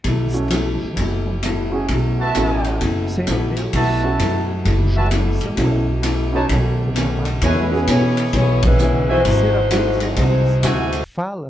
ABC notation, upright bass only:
X:1
M:4/4
L:1/8
Q:"Swing" 1/4=130
K:Bmix
V:1 name="Upright bass" clef=bass
B,,,3 z F,,,4 | B,,,2 A,,,2 F,,,2 ^A,,,2 | B,,,2 F,,2 F,,,3 A,,, | B,,,4 B,,,4 |
E,,2 B,,2 B,,,4 | G,,,4 ^B,,,2 =D,,2 |]